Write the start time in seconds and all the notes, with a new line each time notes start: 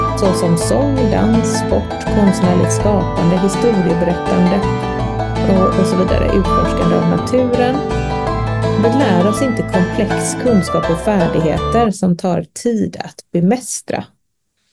Already playing: A1 A2
0.07 C4 E4 B5
0.23 E3 A3 C4 E4 C6
0.45 B5
0.61 A1 A2 A3 A5
0.81 E4
0.96 E3 A3 C4 E4 A4
1.17 C4 E4 F#5
1.33 E3 A3 C4 E4 E5
1.52 C4 E4 A4 A5
1.69 E2 E4
1.90 E3 G5
2.06 B1 E3 A3 C4 E4 A5
2.26 C4 E4 B5
2.43 A1 E3 A3 C4 E4 C6
2.63 E4 A5
2.80 G1 G2 B3 B5
3.00 D4
3.16 D3 G3 B3 G4 A4
3.36 B3 D4 G4 G5
3.53 D3 G3 B3 G4 A4 F#5
3.73 B3 G4 G5
3.89 D2 D3 B3 A5
4.10 D4 G5
4.26 C2 D3 G3 B3 G4 A5
4.46 A4 C6
4.62 B1 D3 G3 B3 G4 B5
4.83 G4 A5
4.99 A1 A2 A3 G5
5.19 E4 F#5
5.35 E3 A3 C4 E4 A4 E5
5.56 C4 E4 D5
5.72 E3 A3 C4 E4 C5
5.92 C4 E4 A4 D5
6.08 E1 E2 A3 E5
6.28 E4 C5
6.44 E3 A3 C4 E4 A4 D5
6.65 C4 E4 C#5
6.81 E3 A3 C4 E4 C5
7.01 C4 E4 A4
7.17 G1 G2 G4
7.38 G3
7.53 C2 D3 G3 B3 D4 G4
7.73 B3 G4
7.89 B1 D3 G3 B3 G4
8.10 G4 B5
8.27 A1 A2 E4 C6
8.47 E3 A5
8.62 E3 A3 C4 E4 B5
8.83 C4 E4 G#5
8.99 E3 A3 C4 E4 C5 A5
9.20 C4 E4 D5
9.36 A1 A2 E5
9.72 E3 A3 C4 E4 C5 A5
9.93 C4 E4
10.09 E3 A3 C4 E4 C5 F#5 A5
10.29 C4 E4
10.46 E1 E2 E5
10.67 D5
10.82 B1 B2 A3 C4 E4 C5 A5
11.19 C2 C3 A3 C4 E4 B4 C5 A5
11.40 C5
11.56 D2 D3 D5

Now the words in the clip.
såsom sång, dans, sport, konstnärligt skapande, historieberättande och, och så vidare, utforskande av naturen. Vi lär oss inte komplex kunskap och färdigheter som tar tid att bemästra.